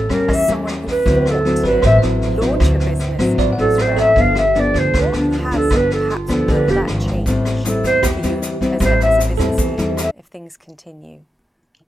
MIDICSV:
0, 0, Header, 1, 6, 480
1, 0, Start_track
1, 0, Key_signature, 0, "minor"
1, 0, Tempo, 387597
1, 1311, Time_signature, 4, 2, 24, 8
1, 12528, End_track
2, 0, Start_track
2, 0, Title_t, "Clarinet"
2, 0, Program_c, 0, 71
2, 0, Note_on_c, 0, 69, 75
2, 139, Note_off_c, 0, 69, 0
2, 152, Note_on_c, 0, 70, 79
2, 426, Note_on_c, 0, 76, 84
2, 444, Note_off_c, 0, 70, 0
2, 628, Note_off_c, 0, 76, 0
2, 1130, Note_on_c, 0, 71, 91
2, 1549, Note_off_c, 0, 71, 0
2, 1601, Note_on_c, 0, 69, 80
2, 2024, Note_off_c, 0, 69, 0
2, 2068, Note_on_c, 0, 71, 79
2, 2274, Note_off_c, 0, 71, 0
2, 2314, Note_on_c, 0, 76, 86
2, 2445, Note_off_c, 0, 76, 0
2, 4464, Note_on_c, 0, 69, 94
2, 4725, Note_on_c, 0, 72, 78
2, 4743, Note_off_c, 0, 69, 0
2, 4937, Note_off_c, 0, 72, 0
2, 4951, Note_on_c, 0, 76, 101
2, 5206, Note_on_c, 0, 77, 98
2, 5225, Note_off_c, 0, 76, 0
2, 5418, Note_off_c, 0, 77, 0
2, 5433, Note_on_c, 0, 76, 79
2, 5693, Note_on_c, 0, 74, 73
2, 5712, Note_off_c, 0, 76, 0
2, 5928, Note_on_c, 0, 72, 80
2, 5947, Note_off_c, 0, 74, 0
2, 6185, Note_on_c, 0, 71, 76
2, 6203, Note_off_c, 0, 72, 0
2, 6387, Note_off_c, 0, 71, 0
2, 6419, Note_on_c, 0, 62, 60
2, 6675, Note_on_c, 0, 65, 66
2, 6693, Note_off_c, 0, 62, 0
2, 6872, Note_off_c, 0, 65, 0
2, 6893, Note_on_c, 0, 69, 90
2, 7146, Note_on_c, 0, 71, 99
2, 7164, Note_off_c, 0, 69, 0
2, 7340, Note_off_c, 0, 71, 0
2, 7348, Note_on_c, 0, 69, 77
2, 7621, Note_on_c, 0, 65, 64
2, 7640, Note_off_c, 0, 69, 0
2, 7825, Note_off_c, 0, 65, 0
2, 7834, Note_on_c, 0, 69, 78
2, 8089, Note_on_c, 0, 71, 89
2, 8107, Note_off_c, 0, 69, 0
2, 8291, Note_off_c, 0, 71, 0
2, 8299, Note_on_c, 0, 67, 82
2, 8434, Note_off_c, 0, 67, 0
2, 9508, Note_on_c, 0, 69, 69
2, 9713, Note_off_c, 0, 69, 0
2, 9747, Note_on_c, 0, 72, 97
2, 9952, Note_off_c, 0, 72, 0
2, 10959, Note_on_c, 0, 72, 85
2, 11158, Note_off_c, 0, 72, 0
2, 11183, Note_on_c, 0, 76, 93
2, 11390, Note_off_c, 0, 76, 0
2, 12415, Note_on_c, 0, 76, 73
2, 12528, Note_off_c, 0, 76, 0
2, 12528, End_track
3, 0, Start_track
3, 0, Title_t, "Tine electric piano"
3, 0, Program_c, 1, 4
3, 0, Control_c, 1, 64, 127
3, 1326, Control_c, 1, 64, 0
3, 1555, Control_c, 1, 64, 127
3, 2026, Note_on_c, 1, 71, 55
3, 2267, Note_on_c, 1, 72, 60
3, 2459, Note_on_c, 1, 76, 36
3, 2979, Note_off_c, 1, 72, 0
3, 2994, Note_on_c, 1, 72, 42
3, 3048, Note_off_c, 1, 71, 0
3, 3444, Note_off_c, 1, 76, 0
3, 4012, Note_off_c, 1, 72, 0
3, 4196, Note_on_c, 1, 74, 55
3, 4366, Note_on_c, 1, 78, 38
3, 4911, Note_on_c, 1, 69, 56
3, 5129, Note_off_c, 1, 78, 0
3, 5167, Control_c, 1, 64, 0
3, 5212, Note_off_c, 1, 74, 0
3, 5357, Note_off_c, 1, 69, 0
3, 5387, Control_c, 1, 64, 127
3, 5398, Note_on_c, 1, 67, 49
3, 6413, Note_off_c, 1, 67, 0
3, 8040, Note_on_c, 1, 69, 43
3, 8481, Note_off_c, 1, 69, 0
3, 8523, Control_c, 1, 64, 0
3, 9246, Control_c, 1, 64, 127
3, 9942, Note_on_c, 1, 67, 53
3, 10964, Note_off_c, 1, 67, 0
3, 11610, Note_on_c, 1, 69, 60
3, 12528, Note_off_c, 1, 69, 0
3, 12528, End_track
4, 0, Start_track
4, 0, Title_t, "Nylon-string guitar"
4, 0, Program_c, 2, 24
4, 0, Note_on_c, 2, 45, 51
4, 111, Note_on_c, 2, 55, 52
4, 117, Note_on_c, 2, 58, 52
4, 123, Note_on_c, 2, 61, 66
4, 325, Note_off_c, 2, 45, 0
4, 354, Note_on_c, 2, 52, 47
4, 553, Note_off_c, 2, 55, 0
4, 556, Note_off_c, 2, 58, 0
4, 557, Note_off_c, 2, 61, 0
4, 591, Note_on_c, 2, 55, 50
4, 599, Note_on_c, 2, 58, 58
4, 600, Note_on_c, 2, 61, 61
4, 1274, Note_off_c, 2, 55, 0
4, 1275, Note_off_c, 2, 58, 0
4, 1277, Note_off_c, 2, 61, 0
4, 1289, Note_off_c, 2, 52, 0
4, 1302, Note_on_c, 2, 54, 48
4, 1307, Note_on_c, 2, 50, 52
4, 1312, Note_on_c, 2, 60, 51
4, 1316, Note_on_c, 2, 64, 59
4, 1748, Note_off_c, 2, 54, 0
4, 1752, Note_off_c, 2, 60, 0
4, 1755, Note_off_c, 2, 64, 0
4, 1794, Note_on_c, 2, 54, 54
4, 1802, Note_on_c, 2, 60, 55
4, 1809, Note_on_c, 2, 64, 58
4, 2245, Note_off_c, 2, 50, 0
4, 2280, Note_on_c, 2, 45, 52
4, 2474, Note_off_c, 2, 54, 0
4, 2478, Note_off_c, 2, 60, 0
4, 2480, Note_off_c, 2, 64, 0
4, 2502, Note_on_c, 2, 54, 52
4, 2505, Note_on_c, 2, 60, 53
4, 2516, Note_on_c, 2, 64, 60
4, 2948, Note_off_c, 2, 54, 0
4, 2950, Note_off_c, 2, 60, 0
4, 2953, Note_off_c, 2, 64, 0
4, 2980, Note_on_c, 2, 54, 60
4, 2986, Note_on_c, 2, 60, 57
4, 2990, Note_on_c, 2, 64, 54
4, 3188, Note_off_c, 2, 54, 0
4, 3189, Note_off_c, 2, 60, 0
4, 3192, Note_off_c, 2, 64, 0
4, 3211, Note_off_c, 2, 45, 0
4, 3221, Note_on_c, 2, 50, 52
4, 3224, Note_on_c, 2, 54, 51
4, 3228, Note_on_c, 2, 60, 55
4, 3230, Note_on_c, 2, 64, 62
4, 3704, Note_off_c, 2, 54, 0
4, 3705, Note_off_c, 2, 60, 0
4, 3707, Note_off_c, 2, 64, 0
4, 3953, Note_on_c, 2, 54, 64
4, 3955, Note_on_c, 2, 60, 64
4, 3964, Note_on_c, 2, 64, 66
4, 4162, Note_off_c, 2, 50, 0
4, 4192, Note_on_c, 2, 45, 55
4, 4393, Note_off_c, 2, 54, 0
4, 4394, Note_off_c, 2, 60, 0
4, 4399, Note_off_c, 2, 64, 0
4, 4422, Note_on_c, 2, 54, 51
4, 4432, Note_on_c, 2, 60, 53
4, 4439, Note_on_c, 2, 64, 64
4, 5108, Note_off_c, 2, 54, 0
4, 5113, Note_off_c, 2, 60, 0
4, 5116, Note_off_c, 2, 64, 0
4, 5127, Note_off_c, 2, 45, 0
4, 5160, Note_on_c, 2, 43, 56
4, 5161, Note_on_c, 2, 53, 59
4, 5164, Note_on_c, 2, 59, 57
4, 5172, Note_on_c, 2, 62, 57
4, 5463, Note_off_c, 2, 53, 0
4, 5466, Note_off_c, 2, 59, 0
4, 5470, Note_off_c, 2, 62, 0
4, 5631, Note_on_c, 2, 53, 61
4, 5640, Note_on_c, 2, 62, 52
4, 5646, Note_on_c, 2, 59, 49
4, 6092, Note_off_c, 2, 43, 0
4, 6116, Note_on_c, 2, 50, 49
4, 6312, Note_off_c, 2, 53, 0
4, 6316, Note_off_c, 2, 62, 0
4, 6319, Note_off_c, 2, 59, 0
4, 6348, Note_on_c, 2, 53, 57
4, 6357, Note_on_c, 2, 59, 54
4, 6357, Note_on_c, 2, 62, 62
4, 6791, Note_off_c, 2, 53, 0
4, 6794, Note_off_c, 2, 59, 0
4, 6795, Note_off_c, 2, 62, 0
4, 6842, Note_on_c, 2, 53, 66
4, 6850, Note_on_c, 2, 59, 51
4, 6856, Note_on_c, 2, 62, 76
4, 7038, Note_off_c, 2, 53, 0
4, 7041, Note_off_c, 2, 59, 0
4, 7045, Note_off_c, 2, 62, 0
4, 7049, Note_off_c, 2, 50, 0
4, 7073, Note_on_c, 2, 43, 51
4, 7083, Note_on_c, 2, 53, 53
4, 7087, Note_on_c, 2, 59, 53
4, 7088, Note_on_c, 2, 62, 59
4, 7554, Note_off_c, 2, 53, 0
4, 7555, Note_off_c, 2, 59, 0
4, 7555, Note_off_c, 2, 62, 0
4, 7777, Note_on_c, 2, 53, 67
4, 7787, Note_on_c, 2, 59, 57
4, 7794, Note_on_c, 2, 62, 59
4, 8007, Note_off_c, 2, 43, 0
4, 8030, Note_on_c, 2, 50, 55
4, 8226, Note_off_c, 2, 53, 0
4, 8228, Note_off_c, 2, 59, 0
4, 8233, Note_off_c, 2, 62, 0
4, 8263, Note_on_c, 2, 53, 58
4, 8273, Note_on_c, 2, 59, 50
4, 8278, Note_on_c, 2, 62, 60
4, 8486, Note_off_c, 2, 50, 0
4, 8948, Note_off_c, 2, 53, 0
4, 8952, Note_off_c, 2, 59, 0
4, 8955, Note_off_c, 2, 62, 0
4, 9004, Note_on_c, 2, 55, 56
4, 9005, Note_on_c, 2, 45, 53
4, 9013, Note_on_c, 2, 60, 54
4, 9019, Note_on_c, 2, 64, 59
4, 9437, Note_off_c, 2, 55, 0
4, 9443, Note_off_c, 2, 60, 0
4, 9444, Note_off_c, 2, 64, 0
4, 9477, Note_on_c, 2, 55, 48
4, 9487, Note_on_c, 2, 60, 53
4, 9488, Note_on_c, 2, 64, 58
4, 9932, Note_off_c, 2, 45, 0
4, 9952, Note_on_c, 2, 52, 54
4, 10154, Note_off_c, 2, 55, 0
4, 10159, Note_off_c, 2, 60, 0
4, 10159, Note_off_c, 2, 64, 0
4, 10189, Note_on_c, 2, 55, 53
4, 10192, Note_on_c, 2, 60, 47
4, 10202, Note_on_c, 2, 64, 70
4, 10631, Note_off_c, 2, 55, 0
4, 10631, Note_off_c, 2, 60, 0
4, 10637, Note_off_c, 2, 64, 0
4, 10667, Note_on_c, 2, 55, 64
4, 10668, Note_on_c, 2, 60, 64
4, 10674, Note_on_c, 2, 64, 71
4, 10869, Note_off_c, 2, 60, 0
4, 10870, Note_off_c, 2, 55, 0
4, 10871, Note_off_c, 2, 64, 0
4, 10886, Note_off_c, 2, 52, 0
4, 10903, Note_on_c, 2, 45, 55
4, 10908, Note_on_c, 2, 55, 53
4, 10916, Note_on_c, 2, 60, 57
4, 10921, Note_on_c, 2, 64, 63
4, 11589, Note_off_c, 2, 55, 0
4, 11589, Note_off_c, 2, 60, 0
4, 11590, Note_off_c, 2, 64, 0
4, 11624, Note_on_c, 2, 55, 59
4, 11629, Note_on_c, 2, 60, 60
4, 11635, Note_on_c, 2, 64, 72
4, 11844, Note_off_c, 2, 45, 0
4, 11873, Note_on_c, 2, 52, 53
4, 12067, Note_off_c, 2, 55, 0
4, 12070, Note_off_c, 2, 60, 0
4, 12073, Note_off_c, 2, 64, 0
4, 12108, Note_on_c, 2, 55, 53
4, 12113, Note_on_c, 2, 60, 60
4, 12117, Note_on_c, 2, 64, 57
4, 12528, Note_off_c, 2, 52, 0
4, 12528, Note_off_c, 2, 55, 0
4, 12528, Note_off_c, 2, 60, 0
4, 12528, Note_off_c, 2, 64, 0
4, 12528, End_track
5, 0, Start_track
5, 0, Title_t, "Upright bass"
5, 0, Program_c, 3, 32
5, 117, Note_on_c, 3, 40, 78
5, 337, Note_off_c, 3, 40, 0
5, 358, Note_on_c, 3, 40, 83
5, 578, Note_off_c, 3, 40, 0
5, 608, Note_on_c, 3, 40, 67
5, 1270, Note_off_c, 3, 40, 0
5, 1311, Note_on_c, 3, 38, 87
5, 1982, Note_off_c, 3, 38, 0
5, 2028, Note_on_c, 3, 33, 73
5, 2253, Note_off_c, 3, 33, 0
5, 2269, Note_on_c, 3, 33, 92
5, 2493, Note_off_c, 3, 33, 0
5, 2514, Note_on_c, 3, 33, 74
5, 3183, Note_off_c, 3, 33, 0
5, 3225, Note_on_c, 3, 38, 93
5, 3898, Note_off_c, 3, 38, 0
5, 3950, Note_on_c, 3, 33, 83
5, 4174, Note_off_c, 3, 33, 0
5, 4194, Note_on_c, 3, 33, 85
5, 4416, Note_off_c, 3, 33, 0
5, 4442, Note_on_c, 3, 33, 83
5, 5107, Note_off_c, 3, 33, 0
5, 5156, Note_on_c, 3, 31, 85
5, 5824, Note_off_c, 3, 31, 0
5, 5872, Note_on_c, 3, 38, 87
5, 6094, Note_off_c, 3, 38, 0
5, 6118, Note_on_c, 3, 38, 89
5, 6337, Note_off_c, 3, 38, 0
5, 6367, Note_on_c, 3, 38, 76
5, 7029, Note_off_c, 3, 38, 0
5, 7074, Note_on_c, 3, 31, 82
5, 7742, Note_off_c, 3, 31, 0
5, 7797, Note_on_c, 3, 38, 77
5, 8017, Note_off_c, 3, 38, 0
5, 8029, Note_on_c, 3, 38, 90
5, 8253, Note_off_c, 3, 38, 0
5, 8275, Note_on_c, 3, 29, 76
5, 8495, Note_off_c, 3, 29, 0
5, 8513, Note_on_c, 3, 32, 85
5, 8958, Note_off_c, 3, 32, 0
5, 8990, Note_on_c, 3, 33, 83
5, 9660, Note_off_c, 3, 33, 0
5, 9712, Note_on_c, 3, 40, 80
5, 9933, Note_off_c, 3, 40, 0
5, 9943, Note_on_c, 3, 40, 95
5, 10169, Note_off_c, 3, 40, 0
5, 10200, Note_on_c, 3, 40, 70
5, 10864, Note_off_c, 3, 40, 0
5, 10904, Note_on_c, 3, 33, 99
5, 11576, Note_off_c, 3, 33, 0
5, 11624, Note_on_c, 3, 40, 76
5, 11849, Note_off_c, 3, 40, 0
5, 11863, Note_on_c, 3, 40, 98
5, 12088, Note_off_c, 3, 40, 0
5, 12106, Note_on_c, 3, 40, 86
5, 12528, Note_off_c, 3, 40, 0
5, 12528, End_track
6, 0, Start_track
6, 0, Title_t, "Drums"
6, 114, Note_on_c, 9, 36, 22
6, 119, Note_on_c, 9, 37, 54
6, 119, Note_on_c, 9, 38, 22
6, 238, Note_off_c, 9, 36, 0
6, 243, Note_off_c, 9, 37, 0
6, 243, Note_off_c, 9, 38, 0
6, 355, Note_on_c, 9, 36, 53
6, 359, Note_on_c, 9, 38, 22
6, 479, Note_off_c, 9, 36, 0
6, 483, Note_off_c, 9, 38, 0
6, 593, Note_on_c, 9, 38, 23
6, 717, Note_off_c, 9, 38, 0
6, 832, Note_on_c, 9, 37, 56
6, 832, Note_on_c, 9, 38, 24
6, 956, Note_off_c, 9, 37, 0
6, 956, Note_off_c, 9, 38, 0
6, 1072, Note_on_c, 9, 36, 22
6, 1080, Note_on_c, 9, 38, 23
6, 1196, Note_off_c, 9, 36, 0
6, 1204, Note_off_c, 9, 38, 0
6, 1311, Note_on_c, 9, 36, 55
6, 1312, Note_on_c, 9, 38, 23
6, 1435, Note_off_c, 9, 36, 0
6, 1436, Note_off_c, 9, 38, 0
6, 1556, Note_on_c, 9, 37, 55
6, 1556, Note_on_c, 9, 38, 23
6, 1680, Note_off_c, 9, 37, 0
6, 1680, Note_off_c, 9, 38, 0
6, 1794, Note_on_c, 9, 38, 23
6, 1918, Note_off_c, 9, 38, 0
6, 2026, Note_on_c, 9, 36, 24
6, 2028, Note_on_c, 9, 38, 21
6, 2150, Note_off_c, 9, 36, 0
6, 2152, Note_off_c, 9, 38, 0
6, 2253, Note_on_c, 9, 37, 62
6, 2253, Note_on_c, 9, 38, 20
6, 2262, Note_on_c, 9, 36, 53
6, 2377, Note_off_c, 9, 37, 0
6, 2377, Note_off_c, 9, 38, 0
6, 2386, Note_off_c, 9, 36, 0
6, 2500, Note_on_c, 9, 38, 24
6, 2624, Note_off_c, 9, 38, 0
6, 2743, Note_on_c, 9, 38, 23
6, 2867, Note_off_c, 9, 38, 0
6, 2981, Note_on_c, 9, 38, 24
6, 2982, Note_on_c, 9, 36, 25
6, 3105, Note_off_c, 9, 38, 0
6, 3106, Note_off_c, 9, 36, 0
6, 3219, Note_on_c, 9, 37, 59
6, 3219, Note_on_c, 9, 38, 25
6, 3223, Note_on_c, 9, 36, 62
6, 3343, Note_off_c, 9, 37, 0
6, 3343, Note_off_c, 9, 38, 0
6, 3347, Note_off_c, 9, 36, 0
6, 3463, Note_on_c, 9, 38, 24
6, 3587, Note_off_c, 9, 38, 0
6, 3705, Note_on_c, 9, 38, 25
6, 3828, Note_off_c, 9, 38, 0
6, 3947, Note_on_c, 9, 36, 24
6, 3947, Note_on_c, 9, 37, 58
6, 3947, Note_on_c, 9, 38, 20
6, 4071, Note_off_c, 9, 36, 0
6, 4071, Note_off_c, 9, 37, 0
6, 4071, Note_off_c, 9, 38, 0
6, 4186, Note_on_c, 9, 38, 22
6, 4188, Note_on_c, 9, 36, 56
6, 4310, Note_off_c, 9, 38, 0
6, 4312, Note_off_c, 9, 36, 0
6, 4435, Note_on_c, 9, 38, 22
6, 4559, Note_off_c, 9, 38, 0
6, 4680, Note_on_c, 9, 37, 56
6, 4680, Note_on_c, 9, 38, 23
6, 4804, Note_off_c, 9, 37, 0
6, 4804, Note_off_c, 9, 38, 0
6, 4910, Note_on_c, 9, 36, 22
6, 4915, Note_on_c, 9, 38, 25
6, 5034, Note_off_c, 9, 36, 0
6, 5039, Note_off_c, 9, 38, 0
6, 5152, Note_on_c, 9, 36, 58
6, 5157, Note_on_c, 9, 38, 21
6, 5276, Note_off_c, 9, 36, 0
6, 5281, Note_off_c, 9, 38, 0
6, 5389, Note_on_c, 9, 37, 54
6, 5389, Note_on_c, 9, 38, 23
6, 5513, Note_off_c, 9, 37, 0
6, 5513, Note_off_c, 9, 38, 0
6, 5631, Note_on_c, 9, 38, 22
6, 5754, Note_off_c, 9, 38, 0
6, 5871, Note_on_c, 9, 36, 22
6, 5876, Note_on_c, 9, 38, 22
6, 5995, Note_off_c, 9, 36, 0
6, 5999, Note_off_c, 9, 38, 0
6, 6113, Note_on_c, 9, 36, 49
6, 6116, Note_on_c, 9, 37, 55
6, 6116, Note_on_c, 9, 38, 25
6, 6237, Note_off_c, 9, 36, 0
6, 6240, Note_off_c, 9, 37, 0
6, 6240, Note_off_c, 9, 38, 0
6, 6352, Note_on_c, 9, 38, 27
6, 6476, Note_off_c, 9, 38, 0
6, 6587, Note_on_c, 9, 38, 22
6, 6711, Note_off_c, 9, 38, 0
6, 6822, Note_on_c, 9, 38, 26
6, 6828, Note_on_c, 9, 36, 25
6, 6946, Note_off_c, 9, 38, 0
6, 6952, Note_off_c, 9, 36, 0
6, 7064, Note_on_c, 9, 37, 63
6, 7064, Note_on_c, 9, 38, 27
6, 7069, Note_on_c, 9, 36, 64
6, 7188, Note_off_c, 9, 37, 0
6, 7188, Note_off_c, 9, 38, 0
6, 7193, Note_off_c, 9, 36, 0
6, 7312, Note_on_c, 9, 38, 23
6, 7435, Note_off_c, 9, 38, 0
6, 7545, Note_on_c, 9, 38, 22
6, 7669, Note_off_c, 9, 38, 0
6, 7791, Note_on_c, 9, 36, 22
6, 7791, Note_on_c, 9, 37, 50
6, 7791, Note_on_c, 9, 38, 23
6, 7915, Note_off_c, 9, 36, 0
6, 7915, Note_off_c, 9, 37, 0
6, 7915, Note_off_c, 9, 38, 0
6, 8026, Note_on_c, 9, 38, 23
6, 8028, Note_on_c, 9, 36, 59
6, 8150, Note_off_c, 9, 38, 0
6, 8152, Note_off_c, 9, 36, 0
6, 8266, Note_on_c, 9, 38, 25
6, 8390, Note_off_c, 9, 38, 0
6, 8511, Note_on_c, 9, 37, 57
6, 8511, Note_on_c, 9, 38, 26
6, 8635, Note_off_c, 9, 37, 0
6, 8635, Note_off_c, 9, 38, 0
6, 8751, Note_on_c, 9, 36, 25
6, 8751, Note_on_c, 9, 38, 23
6, 8875, Note_off_c, 9, 36, 0
6, 8875, Note_off_c, 9, 38, 0
6, 8990, Note_on_c, 9, 36, 57
6, 8992, Note_on_c, 9, 38, 23
6, 8997, Note_on_c, 9, 82, 54
6, 9114, Note_off_c, 9, 36, 0
6, 9116, Note_off_c, 9, 38, 0
6, 9121, Note_off_c, 9, 82, 0
6, 9228, Note_on_c, 9, 37, 59
6, 9228, Note_on_c, 9, 38, 23
6, 9239, Note_on_c, 9, 82, 23
6, 9352, Note_off_c, 9, 37, 0
6, 9352, Note_off_c, 9, 38, 0
6, 9363, Note_off_c, 9, 82, 0
6, 9461, Note_on_c, 9, 38, 26
6, 9485, Note_on_c, 9, 82, 63
6, 9585, Note_off_c, 9, 38, 0
6, 9609, Note_off_c, 9, 82, 0
6, 9705, Note_on_c, 9, 36, 20
6, 9708, Note_on_c, 9, 38, 20
6, 9715, Note_on_c, 9, 82, 26
6, 9829, Note_off_c, 9, 36, 0
6, 9832, Note_off_c, 9, 38, 0
6, 9838, Note_off_c, 9, 82, 0
6, 9939, Note_on_c, 9, 37, 63
6, 9939, Note_on_c, 9, 38, 24
6, 9944, Note_on_c, 9, 36, 56
6, 9956, Note_on_c, 9, 82, 70
6, 10063, Note_off_c, 9, 37, 0
6, 10063, Note_off_c, 9, 38, 0
6, 10068, Note_off_c, 9, 36, 0
6, 10080, Note_off_c, 9, 82, 0
6, 10187, Note_on_c, 9, 38, 24
6, 10194, Note_on_c, 9, 82, 30
6, 10311, Note_off_c, 9, 38, 0
6, 10318, Note_off_c, 9, 82, 0
6, 10425, Note_on_c, 9, 38, 23
6, 10439, Note_on_c, 9, 82, 69
6, 10549, Note_off_c, 9, 38, 0
6, 10563, Note_off_c, 9, 82, 0
6, 10662, Note_on_c, 9, 36, 27
6, 10665, Note_on_c, 9, 38, 25
6, 10680, Note_on_c, 9, 82, 26
6, 10785, Note_off_c, 9, 36, 0
6, 10789, Note_off_c, 9, 38, 0
6, 10804, Note_off_c, 9, 82, 0
6, 10902, Note_on_c, 9, 36, 62
6, 10907, Note_on_c, 9, 37, 60
6, 10907, Note_on_c, 9, 38, 24
6, 10913, Note_on_c, 9, 82, 54
6, 11026, Note_off_c, 9, 36, 0
6, 11030, Note_off_c, 9, 37, 0
6, 11030, Note_off_c, 9, 38, 0
6, 11037, Note_off_c, 9, 82, 0
6, 11147, Note_on_c, 9, 38, 24
6, 11163, Note_on_c, 9, 82, 25
6, 11271, Note_off_c, 9, 38, 0
6, 11287, Note_off_c, 9, 82, 0
6, 11384, Note_on_c, 9, 38, 24
6, 11404, Note_on_c, 9, 82, 67
6, 11508, Note_off_c, 9, 38, 0
6, 11528, Note_off_c, 9, 82, 0
6, 11624, Note_on_c, 9, 36, 22
6, 11630, Note_on_c, 9, 37, 51
6, 11630, Note_on_c, 9, 38, 25
6, 11648, Note_on_c, 9, 82, 24
6, 11748, Note_off_c, 9, 36, 0
6, 11753, Note_off_c, 9, 37, 0
6, 11753, Note_off_c, 9, 38, 0
6, 11772, Note_off_c, 9, 82, 0
6, 11860, Note_on_c, 9, 38, 22
6, 11863, Note_on_c, 9, 36, 55
6, 11872, Note_on_c, 9, 82, 64
6, 11984, Note_off_c, 9, 38, 0
6, 11987, Note_off_c, 9, 36, 0
6, 11996, Note_off_c, 9, 82, 0
6, 12105, Note_on_c, 9, 38, 24
6, 12127, Note_on_c, 9, 82, 30
6, 12229, Note_off_c, 9, 38, 0
6, 12250, Note_off_c, 9, 82, 0
6, 12347, Note_on_c, 9, 37, 54
6, 12347, Note_on_c, 9, 38, 23
6, 12361, Note_on_c, 9, 82, 69
6, 12471, Note_off_c, 9, 37, 0
6, 12471, Note_off_c, 9, 38, 0
6, 12484, Note_off_c, 9, 82, 0
6, 12528, End_track
0, 0, End_of_file